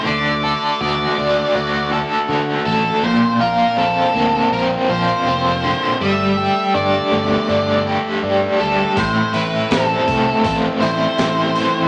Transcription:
<<
  \new Staff \with { instrumentName = "Lead electric guitar" } { \time 4/4 \key d \mixolydian \tempo 4 = 81 d''4 d''4. r4 a'8 | c''8 bes'8 a'4 bes'8 c''4. | e''4 d''4. r4 a'8 | c''8 b'8 a'4 a'8 c''4. | }
  \new Staff \with { instrumentName = "Tonewheel organ" } { \time 4/4 \key d \mixolydian << { <fis' a'>1 | <bes f'>1 | <g' a'>1 | <e' a'>1 | } \\ { d'1~ | d'1~ | d'1 | c'1 | } >> }
  \new Staff \with { instrumentName = "Tonewheel organ" } { \time 4/4 \key d \mixolydian a1 | c'1 | a1~ | a1 | }
  \new Staff \with { instrumentName = "Overdriven electric guitar" } { \time 4/4 \key d \mixolydian d8 a'8 fis'8 d'8 fis'8 a'8 fis'8 a8 | bes,8 f'8 c'8 bes8 c'8 f'8 c'8 d8 | g8 g'8 d'8 a8 d'8 g'8 d'8 g8 | a,8 e'8 c'8 a8 c'8 e'8 c'8 e8 | }
  \new Staff \with { instrumentName = "Fingered electric bass" } { \clef bass \time 4/4 \key d \mixolydian d,4 d,8 d,8 d,4 d8 a,,8 | bes,,8 bes,,8 bes,,8 d,8 bes,,8 bes,,8 f,,4 | g,,4 g,,8 g,,8 g,,4 g,8 d,8 | a,,8 a,,8 a,,8 c,8 a,,8 a,,8 a,,4 | }
  \new DrumStaff \with { instrumentName = "Drums" } \drummode { \time 4/4 r4 r4 r4 r4 | r4 r4 r4 r4 | r4 r4 r4 r4 | <hho bd>8 hho8 <hho sn>8 <hho bd>8 <hho bd>8 hho8 <hho sn>8 hho8 | }
>>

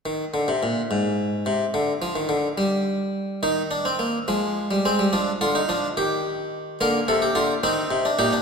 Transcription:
<<
  \new Staff \with { instrumentName = "Harpsichord" } { \time 6/8 \key ees \major \tempo 4. = 71 r2. | r2. | ees'8 d'16 c'16 bes8 aes4 c'8 | d'8 f'16 ees'16 d'8 g'4. |
bes4. c'8. d'16 ees'16 d'16 | }
  \new Staff \with { instrumentName = "Harpsichord" } { \clef bass \time 6/8 \key ees \major << { ees8 d16 c16 bes,8 aes,4 c8 | d8 f16 ees16 d8 g4. | r2. | r2. |
bes'8 a'16 g'16 f'8 ees'4 g'8 | } \\ { r2. | r2. | ees4. f8. g16 aes16 g16 | f8 d8 f8 ees4. |
d8 c8 d8 ees8 c8 bes,8 | } >> }
>>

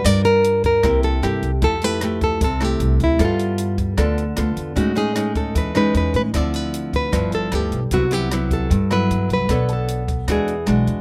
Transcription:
<<
  \new Staff \with { instrumentName = "Nylon-string guitar" } { \time 4/4 \key g \major \tempo 4 = 153 d''8 bes'4 bes'4 a'8 g'8. r16 | a'8 b'4 a'8 a'8 g'4 e'8 | f'4. r2 r8 | fis'8 gis'4 a'8 b'8 b'8 b'8 b'8 |
d''8 b'4 b'4 a'8 g'8. r16 | fis'8 g'4 a'4 b'4 b'8~ | b'8 a'4. gis'4 r4 | }
  \new Staff \with { instrumentName = "Nylon-string guitar" } { \time 4/4 \key g \major << { <d' f' bes'>2 <bes e' g'>4 <bes e' g'>8 r8 | <a e' g'>8 <a e' g'>8 <a e' g'>4 r8 <a e' g'>4. | <b f' a'>2 <b f' a'>8 r8 <b f' a'>4 | <gis cis' dis'>8 <gis cis' dis'>8 <gis cis' dis'>4. <gis cis' dis'>4. |
<f c' e'>2 <f b e'>4 <f b e'>8 r8 | <fis b e'>8 <fis b e'>8 <fis b e'>4 r8 <fis b e'>4. | <d' a' cis''>4. r8 <gis d' fis'>8 r8 <gis d' fis'>4 | } \\ { g2 c2 | f2 c2 | g2 d2 | a,2 e2 |
d2 g,2 | c2 g,2 | b2 e2 | } >> }
  \new Staff \with { instrumentName = "Upright bass" } { \clef bass \time 4/4 \key g \major g,2 c,4 g,8 c,8 | f,2 c,4 c,8 d,8 | g,2 d,4 d,8 e,8 | a,2 e,4 e,8 a,8 |
d,2 g,,4 d,8 b,,8 | c,2 g,4 g,8 c,8 | b,,2 e,4 b,,8 e,8 | }
  \new DrumStaff \with { instrumentName = "Drums" } \drummode { \time 4/4 <hh bd ss>8 hh8 hh8 <hh bd>8 <hh bd ss>8 hh8 <hh ss>8 hh8 | <hh bd>8 hh8 <hh ss>8 <hh bd>8 <hh bd>8 <hh ss>8 hh8 hh8 | <hh bd ss>8 hh8 hh8 <hh bd>8 <hh bd ss>8 hh8 <hh ss>8 hh8 | <hh bd>8 hh8 <hh ss>8 <hh bd>8 <hh bd>8 <hh ss>8 hh8 hh8 |
<hh bd ss>8 hh8 hh8 <hh bd>8 <hh bd ss>8 hh8 <hh ss>8 hh8 | <hh bd>8 hh8 <hh ss>8 <hh bd>8 <hh bd>8 <hh ss>8 hh8 hh8 | <hh bd ss>8 hh8 hh8 <hh bd>8 <hh bd ss>8 hh8 <hh ss>8 hh8 | }
>>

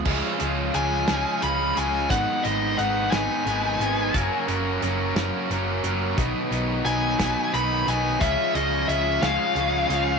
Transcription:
<<
  \new Staff \with { instrumentName = "Lead electric guitar" } { \time 6/8 \key cis \mixolydian \tempo 4. = 59 r4 gis''4 b''8 gis''8 | fis''8 dis''8 fis''8 gis''4.~ | gis''8 r2 r8 | r4 gis''4 b''8 gis''8 |
e''8 dis''8 e''8 eis''4. | }
  \new Staff \with { instrumentName = "String machine" } { \time 6/8 \key cis \mixolydian r2. | r2. | r2. | r2. |
<eis' cis'' gis'' cis'''>2. | }
  \new Staff \with { instrumentName = "Overdriven electric guitar" } { \time 6/8 \key cis \mixolydian <cis gis cis' eis' gis'>8 <cis gis cis' eis' gis'>8 <cis gis cis' eis' gis'>8 <cis gis cis' eis' gis'>8 <cis gis cis' eis' gis'>8 <cis gis cis' eis' gis'>8 | <gis, dis gis b dis' b'>8 <gis, dis gis b dis' b'>8 <gis, dis gis b dis' b'>8 <gis, dis gis b dis' b'>8 <gis, dis gis b dis' b'>8 <gis, dis gis b dis' b'>8 | <fis cis' fis' ais'>8 <fis cis' fis' ais'>8 <fis cis' fis' ais'>8 <fis cis' fis' ais'>8 <fis cis' fis' ais'>8 <fis cis' fis' ais'>8 | <b, dis fis b dis' b'>8 <b, dis fis b dis' b'>8 <b, dis fis b dis' b'>8 <b, dis fis b dis' b'>8 <b, dis fis b dis' b'>8 <b, dis fis b dis' b'>8 |
<cis gis cis' eis' gis'>8 <cis gis cis' eis' gis'>8 <cis gis cis' eis' gis'>8 <cis gis cis' eis' gis'>8 <cis gis cis' eis' gis'>8 <cis gis cis' eis' gis'>8 | }
  \new Staff \with { instrumentName = "Overdriven electric guitar" } { \clef bass \time 6/8 \key cis \mixolydian <cis eis gis cis'>8 <cis eis gis cis'>8 <cis eis gis cis'>8 <cis eis gis cis'>8 <cis eis gis cis'>8 <cis eis gis cis'>8 | <gis, dis gis b dis'>8 <gis, dis gis b dis'>8 <gis, dis gis b dis'>8 <gis, dis gis b dis'>8 <gis, dis gis b dis'>8 <gis, dis gis b dis'>8 | <fis, cis fis ais cis'>8 <fis, cis fis ais cis'>8 <fis, cis fis ais cis'>8 <fis, cis fis ais cis'>8 <fis, cis fis ais cis'>8 <fis, cis fis ais cis'>8 | <b, fis b dis'>8 <b, fis b dis'>8 <b, fis b dis'>8 <b, fis b dis'>8 <b, fis b dis'>8 <b, fis b dis'>8 |
<cis eis gis cis'>8 <cis eis gis cis'>8 <cis eis gis cis'>8 <cis eis gis cis'>8 <cis eis gis cis'>8 <cis eis gis cis'>8 | }
  \new Staff \with { instrumentName = "Picked electric bass" } { \clef bass \time 6/8 \key cis \mixolydian cis,16 r16 cis,8 cis,8 cis,16 r16 cis,8 cis,8 | gis,,16 r16 gis,,8 gis,,8 gis,,16 r16 gis,,8 gis,,8 | fis,,16 r16 fis,,8 fis,,8 fis,,16 r16 fis,,8 fis,,8 | b,,16 r16 b,,8 b,,8 b,,16 r16 b,,8 b,,8 |
cis,16 r16 cis,8 cis,8 cis,16 r16 cis,8 cis,8 | }
  \new DrumStaff \with { instrumentName = "Drums" } \drummode { \time 6/8 <cymc bd>8 hh8 hh8 <hh sn>8 hh8 hh8 | <hh bd>8 hh8 hh8 <hh sn>8 hh8 hh8 | <hh bd>8 hh8 hh8 <hh sn>8 hh8 hh8 | <hh bd>8 hh8 hh8 <hh bd sn>8 hh8 hh8 |
<hh bd>8 hh8 hh8 <hh sn>8 hh8 hh8 | }
>>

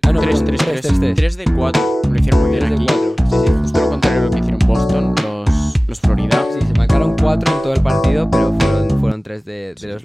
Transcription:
<<
  \new Staff \with { instrumentName = "FM electric piano" } { \time 4/4 \key d \major \tempo 4 = 105 r16 <e' fis' a' b'>4 r4. <a' b'>16 <e' fis' a' b'>8 r8 | <e' fis' a' b'>8 r8 <e' fis' a' b'>16 r8 <e' fis' a' b'>16 r8 <e' fis' a' b'>16 r16 <e' fis' a' b'>8 r8 | r16 <d' fis' a' cis''>4 r4. <a' d''>16 <d' fis' a' cis''>8 r8 | <e' g' b' cis''>8 r8 <e' g' b' cis''>16 r8 <e' g' b' cis''>16 r8 <e' g' b' cis''>16 r16 <e' g' b' cis''>8 r8 | }
  \new Staff \with { instrumentName = "Slap bass" } { \clef bass \time 4/4 \key d \major d,8 d,8 r8 fis,8 r8 e,8 r8 cis,8 | d,8 d,8 r8 b,,8 d,8 d,8 b,,8 bes,,8 | b,,8 b,,8 r8 d,8 r8 b,,8 r8 gis,,8 | a,,8 a,,8 r8 g,,8 a,,8 a,,8 g,,8 cis,8 | }
  \new DrumStaff \with { instrumentName = "Drums" } \drummode { \time 4/4 <hh bd>8 hh8 <hc hh sn>8 <hh bd>8 <hh bd>8 <hh bd>8 <hc hh sn>8 hh16 bd16 | <hh bd>8 hh8 <hc hh sn>8 <hh bd>8 <hh bd>8 hh8 <hc hh sn>8 hh8 | <hh bd>8 hh8 <hc hh sn>8 <hh bd>8 <hh bd>8 <hh bd>8 <hc hh sn>8 hh16 bd16 | <hh bd>8 <hh bd>8 <hc hh sn>8 <hh bd>8 <hh bd>8 hh8 <hc hh sn>8 hh8 | }
>>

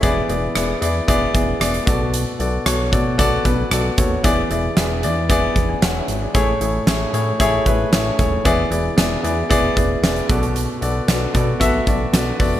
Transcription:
<<
  \new Staff \with { instrumentName = "Grand piano" } { \time 4/4 \key e \mixolydian \tempo 4 = 114 << { r1 | r1 | r2 r8. <d'' gis''>16 <cis'' fis''>16 <b' e''>8 <gis' d''>16~ | <gis' d''>16 r2. r8. |
r1 | r1 | } \\ { <b e' gis' d''>8 <b e' gis' d''>8 <b e' gis' d''>8 <b e' gis' d''>8 <b e' gis' d''>8 <b e' gis' d''>8 <b e' gis' d''>8 <b fis' a' d''>8~ | <b fis' a' d''>8 <b fis' a' d''>8 <b fis' a' cis''>8 <b fis' a' d''>8 <b fis' a' d''>8 <b fis' a' b'>8 <b fis' a' d''>8 <b fis' a' cis''>8 | <b e' gis' d''>8 <b e' gis' d''>8 <b e' gis' d''>8 <b e' gis' d''>8 <b e' gis' d''>8 r4. | <a e' gis' cis''>8 <a e' gis' cis''>8 <a e' gis' cis''>8 <a e' gis' cis''>8 <a e' gis' cis''>8 <a e' gis' b'>8 <a e' gis' cis''>8 <a e' gis' cis''>8 |
<b e' gis' d''>8 <b e' gis' d''>8 <b e' gis' d''>8 <b e' gis' d''>8 <b e' gis' d''>8 <b e' gis' d''>8 <b e' gis' d''>8 <b fis' a' d''>8~ | <b fis' a' d''>8 <b fis' a' d''>8 <b fis' a' d''>8 <b fis' a' d''>8 <b fis' a' e''>8 <b fis' a' d''>8 <b fis' a' d''>8 <b fis' a' d''>8 | } >> }
  \new Staff \with { instrumentName = "Grand piano" } { \clef bass \time 4/4 \key e \mixolydian e4. r2 b,8~ | b,4 r2. | e4. r2 r8 | a,4. r2 r8 |
e4. r2 b,8~ | b,4 r2. | }
  \new Staff \with { instrumentName = "Analog synth bass" } { \clef bass \time 4/4 \key e \mixolydian e,,8 e,,8 e,,8 e,8 e,,8 e,,8 e,,8 b,,8~ | b,,8 b,,8 b,,8 b,8 b,,8 b,,8 b,,8 dis,8 | e,,8 e,,8 e,,8 e,8 e,,8 e,,8 e,,8 gis,,8 | a,,8 a,,8 a,,8 a,8 a,,8 a,,8 a,,8 dis,,8 |
e,,8 e,,8 e,,8 e,8 e,,8 e,,8 e,,8 b,,8~ | b,,8 b,,8 b,,8 b,8 b,,8 b,,8 b,,8 f,,8 | }
  \new DrumStaff \with { instrumentName = "Drums" } \drummode { \time 4/4 <hh bd>8 hh8 <hh ss>8 hh8 <hh bd>8 <hh bd>8 <hh ss>16 hh16 <hh bd>8 | hh8 hh8 <hh ss>8 <hh bd>8 <hh bd>8 <hh bd>8 <hh ss>8 <hh bd>8 | <hh bd>8 hh8 <hh sn>8 hh8 <hh bd>8 <hh bd>8 <hh sn>8 hh8 | <hh bd>8 hh8 <hh sn>8 hh8 <hh bd>8 <hh bd>8 <hh sn>8 <hh bd>8 |
<hh bd>8 hh8 <hh sn>8 hh8 <hh bd>8 <hh bd>8 <hh sn>16 hh16 <hh bd>16 hh16 | hh8 hh8 <hh sn>8 <hh bd>8 <hh bd>8 <hh bd>8 <hh sn>8 <hho bd>8 | }
>>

